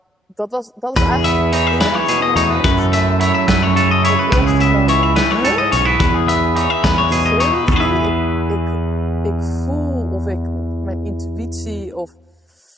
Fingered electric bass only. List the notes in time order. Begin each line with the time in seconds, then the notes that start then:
0.97 E2
2.36 E2
2.64 F#2
3.48 F#2
4.32 C#2
5.73 B1
6.00 E2
6.84 E2
7.68 E2